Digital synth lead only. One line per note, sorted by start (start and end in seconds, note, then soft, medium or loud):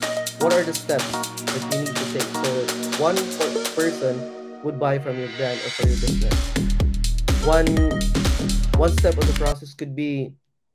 0.03 0.12 D#5 medium
0.17 0.23 D#5 medium
1.72 1.81 D#5 medium
1.86 1.93 D#5 medium
3.55 3.67 A#4 medium
7.43 7.55 A#4 medium
7.77 7.86 D#5 medium
7.91 7.97 D#5 medium
9.46 9.52 D#5 medium